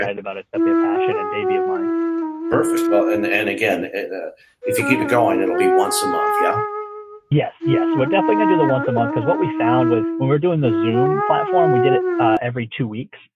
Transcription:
0, 0, Header, 1, 2, 480
1, 0, Start_track
1, 0, Tempo, 500000
1, 11873, End_track
2, 0, Start_track
2, 0, Title_t, "Ney"
2, 0, Program_c, 0, 77
2, 527, Note_on_c, 0, 64, 68
2, 909, Note_on_c, 0, 66, 66
2, 923, Note_off_c, 0, 64, 0
2, 1074, Note_on_c, 0, 69, 61
2, 1088, Note_off_c, 0, 66, 0
2, 1113, Note_on_c, 0, 68, 66
2, 1123, Note_off_c, 0, 69, 0
2, 1360, Note_on_c, 0, 66, 66
2, 1375, Note_off_c, 0, 68, 0
2, 1606, Note_off_c, 0, 66, 0
2, 1606, Note_on_c, 0, 66, 49
2, 1687, Note_on_c, 0, 64, 72
2, 1702, Note_off_c, 0, 66, 0
2, 2093, Note_off_c, 0, 64, 0
2, 2093, Note_on_c, 0, 64, 56
2, 2130, Note_on_c, 0, 63, 61
2, 2139, Note_off_c, 0, 64, 0
2, 2313, Note_on_c, 0, 64, 66
2, 2327, Note_off_c, 0, 63, 0
2, 3676, Note_off_c, 0, 64, 0
2, 4446, Note_on_c, 0, 71, 61
2, 4605, Note_on_c, 0, 61, 60
2, 4619, Note_off_c, 0, 71, 0
2, 4729, Note_on_c, 0, 63, 63
2, 4743, Note_off_c, 0, 61, 0
2, 4848, Note_on_c, 0, 61, 59
2, 4862, Note_off_c, 0, 63, 0
2, 4944, Note_on_c, 0, 63, 63
2, 4959, Note_off_c, 0, 61, 0
2, 5065, Note_on_c, 0, 64, 69
2, 5080, Note_off_c, 0, 63, 0
2, 5218, Note_on_c, 0, 66, 75
2, 5233, Note_off_c, 0, 64, 0
2, 5600, Note_on_c, 0, 68, 86
2, 5614, Note_off_c, 0, 66, 0
2, 6865, Note_off_c, 0, 68, 0
2, 7311, Note_on_c, 0, 64, 75
2, 7600, Note_on_c, 0, 63, 73
2, 7615, Note_off_c, 0, 64, 0
2, 7666, Note_on_c, 0, 61, 64
2, 7680, Note_off_c, 0, 63, 0
2, 7748, Note_on_c, 0, 64, 71
2, 7762, Note_off_c, 0, 61, 0
2, 7796, Note_on_c, 0, 63, 77
2, 7805, Note_off_c, 0, 64, 0
2, 8341, Note_on_c, 0, 61, 70
2, 8356, Note_off_c, 0, 63, 0
2, 8492, Note_on_c, 0, 71, 64
2, 8507, Note_off_c, 0, 61, 0
2, 8618, Note_on_c, 0, 61, 66
2, 8632, Note_off_c, 0, 71, 0
2, 8735, Note_on_c, 0, 63, 69
2, 8749, Note_off_c, 0, 61, 0
2, 8850, Note_on_c, 0, 61, 67
2, 8865, Note_off_c, 0, 63, 0
2, 8973, Note_on_c, 0, 63, 68
2, 8987, Note_off_c, 0, 61, 0
2, 9133, Note_on_c, 0, 64, 76
2, 9147, Note_off_c, 0, 63, 0
2, 9894, Note_off_c, 0, 64, 0
2, 10195, Note_on_c, 0, 64, 70
2, 10458, Note_off_c, 0, 64, 0
2, 10483, Note_on_c, 0, 66, 74
2, 10620, Note_on_c, 0, 68, 78
2, 10635, Note_off_c, 0, 66, 0
2, 11019, Note_on_c, 0, 66, 77
2, 11033, Note_off_c, 0, 68, 0
2, 11538, Note_on_c, 0, 64, 69
2, 11552, Note_off_c, 0, 66, 0
2, 11873, Note_off_c, 0, 64, 0
2, 11873, End_track
0, 0, End_of_file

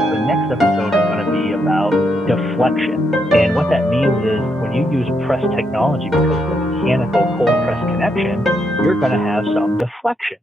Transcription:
0, 0, Header, 1, 2, 480
1, 0, Start_track
1, 0, Key_signature, -3, "major"
1, 0, Tempo, 651466
1, 453, Time_signature, 4, 2, 24, 8
1, 1414, Tempo, 700117
1, 4294, Tempo, 664452
1, 6955, End_track
2, 0, Start_track
2, 0, Title_t, "Upright piano"
2, 0, Program_c, 0, 0
2, 0, Control_c, 0, 64, 127
2, 0, Note_on_c, 0, 44, 58
2, 0, Note_on_c, 0, 51, 46
2, 0, Note_on_c, 0, 56, 47
2, 0, Note_on_c, 0, 60, 41
2, 0, Note_on_c, 0, 63, 46
2, 0, Note_on_c, 0, 75, 100
2, 0, Note_on_c, 0, 79, 107
2, 0, Note_on_c, 0, 80, 80
2, 118, Note_off_c, 0, 56, 0
2, 182, Note_off_c, 0, 60, 0
2, 183, Note_off_c, 0, 63, 0
2, 202, Note_off_c, 0, 51, 0
2, 202, Note_on_c, 0, 51, 44
2, 444, Note_off_c, 0, 80, 0
2, 444, Note_on_c, 0, 77, 95
2, 448, Note_off_c, 0, 51, 0
2, 450, Note_on_c, 0, 43, 57
2, 467, Control_c, 0, 64, 0
2, 469, Note_off_c, 0, 44, 0
2, 472, Note_off_c, 0, 75, 0
2, 474, Note_off_c, 0, 79, 0
2, 570, Control_c, 0, 64, 127
2, 681, Note_on_c, 0, 75, 79
2, 689, Note_off_c, 0, 77, 0
2, 692, Note_on_c, 0, 53, 38
2, 930, Note_on_c, 0, 58, 40
2, 935, Note_on_c, 0, 63, 40
2, 1075, Note_off_c, 0, 53, 0
2, 1147, Note_off_c, 0, 58, 0
2, 1149, Note_off_c, 0, 63, 0
2, 1175, Note_on_c, 0, 51, 39
2, 1384, Note_off_c, 0, 43, 0
2, 1408, Note_off_c, 0, 75, 0
2, 1412, Note_on_c, 0, 70, 78
2, 1416, Note_on_c, 0, 43, 46
2, 1553, Note_off_c, 0, 51, 0
2, 1644, Note_on_c, 0, 53, 40
2, 1880, Note_on_c, 0, 58, 37
2, 1883, Note_on_c, 0, 63, 41
2, 2025, Note_off_c, 0, 53, 0
2, 2097, Note_off_c, 0, 58, 0
2, 2099, Note_off_c, 0, 63, 0
2, 2121, Note_on_c, 0, 51, 41
2, 2243, Note_off_c, 0, 70, 0
2, 2244, Note_on_c, 0, 72, 68
2, 2340, Note_off_c, 0, 43, 0
2, 2366, Note_off_c, 0, 51, 0
2, 2366, Note_off_c, 0, 72, 0
2, 2368, Note_on_c, 0, 74, 86
2, 2378, Control_c, 0, 64, 0
2, 2380, Note_on_c, 0, 41, 49
2, 2519, Control_c, 0, 64, 127
2, 2622, Note_on_c, 0, 53, 34
2, 2858, Note_off_c, 0, 74, 0
2, 2859, Note_on_c, 0, 72, 54
2, 2875, Note_on_c, 0, 56, 34
2, 2876, Note_on_c, 0, 67, 36
2, 3007, Note_off_c, 0, 53, 0
2, 3085, Note_off_c, 0, 56, 0
2, 3086, Note_off_c, 0, 67, 0
2, 3100, Note_on_c, 0, 48, 35
2, 3318, Note_off_c, 0, 41, 0
2, 3348, Note_on_c, 0, 53, 37
2, 3482, Note_off_c, 0, 48, 0
2, 3576, Note_on_c, 0, 48, 40
2, 3724, Note_off_c, 0, 53, 0
2, 3816, Note_off_c, 0, 72, 0
2, 3818, Note_on_c, 0, 56, 36
2, 3822, Note_on_c, 0, 67, 37
2, 3959, Note_off_c, 0, 48, 0
2, 4034, Note_off_c, 0, 56, 0
2, 4036, Note_off_c, 0, 67, 0
2, 4067, Note_on_c, 0, 53, 37
2, 4296, Note_on_c, 0, 70, 86
2, 4301, Note_off_c, 0, 53, 0
2, 4308, Note_on_c, 0, 39, 55
2, 4309, Control_c, 0, 64, 0
2, 4419, Control_c, 0, 64, 127
2, 4550, Note_on_c, 0, 53, 36
2, 4800, Note_on_c, 0, 55, 40
2, 4931, Note_off_c, 0, 53, 0
2, 5023, Note_off_c, 0, 70, 0
2, 5027, Note_on_c, 0, 77, 69
2, 5035, Note_on_c, 0, 53, 37
2, 5175, Note_off_c, 0, 55, 0
2, 5239, Note_off_c, 0, 39, 0
2, 5264, Note_off_c, 0, 77, 0
2, 5269, Note_on_c, 0, 75, 79
2, 5280, Note_on_c, 0, 46, 43
2, 5412, Note_off_c, 0, 53, 0
2, 5516, Note_on_c, 0, 53, 41
2, 5655, Note_off_c, 0, 46, 0
2, 5764, Note_on_c, 0, 55, 41
2, 5891, Note_off_c, 0, 53, 0
2, 5982, Note_off_c, 0, 75, 0
2, 5983, Note_on_c, 0, 72, 81
2, 5987, Note_on_c, 0, 53, 38
2, 6133, Note_off_c, 0, 55, 0
2, 6220, Note_on_c, 0, 44, 53
2, 6221, Note_off_c, 0, 53, 0
2, 6231, Control_c, 0, 64, 0
2, 6367, Control_c, 0, 64, 127
2, 6463, Note_on_c, 0, 56, 36
2, 6712, Note_on_c, 0, 63, 37
2, 6844, Note_off_c, 0, 56, 0
2, 6939, Note_off_c, 0, 72, 0
2, 6955, Note_off_c, 0, 44, 0
2, 6955, Note_off_c, 0, 63, 0
2, 6955, End_track
0, 0, End_of_file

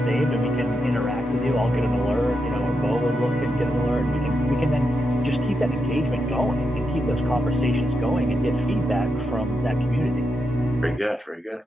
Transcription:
0, 0, Header, 1, 4, 480
1, 0, Start_track
1, 0, Key_signature, 2, "minor"
1, 0, Tempo, 500000
1, 10553, End_track
2, 0, Start_track
2, 0, Title_t, "Synth texture"
2, 0, Program_c, 0, 99
2, 0, Note_on_c, 0, 71, 70
2, 4502, Note_on_c, 0, 66, 74
2, 4526, Note_off_c, 0, 71, 0
2, 10553, Note_off_c, 0, 66, 0
2, 10553, End_track
3, 0, Start_track
3, 0, Title_t, "Cello section"
3, 0, Program_c, 1, 48
3, 0, Note_on_c, 1, 50, 56
3, 0, Note_on_c, 1, 59, 66
3, 0, Note_on_c, 1, 61, 55
3, 10553, Note_off_c, 1, 50, 0
3, 10553, Note_off_c, 1, 59, 0
3, 10553, Note_off_c, 1, 61, 0
3, 10553, End_track
4, 0, Start_track
4, 0, Title_t, "Synth drone"
4, 0, Program_c, 2, 95
4, 0, Note_on_c, 2, 35, 62
4, 0, Note_on_c, 2, 47, 64
4, 4501, Note_off_c, 2, 47, 0
4, 4504, Note_off_c, 2, 35, 0
4, 4512, Note_on_c, 2, 47, 64
4, 4515, Note_on_c, 2, 35, 62
4, 10553, Note_off_c, 2, 35, 0
4, 10553, Note_off_c, 2, 47, 0
4, 10553, End_track
0, 0, End_of_file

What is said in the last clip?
saved and we can interact with you. I'll get an alert, you know, or Bo will look and get an alert and we can, we can then just keep that engagement going and keep those mm-hmm. conversations going and get feedback from that community. Very good, very good.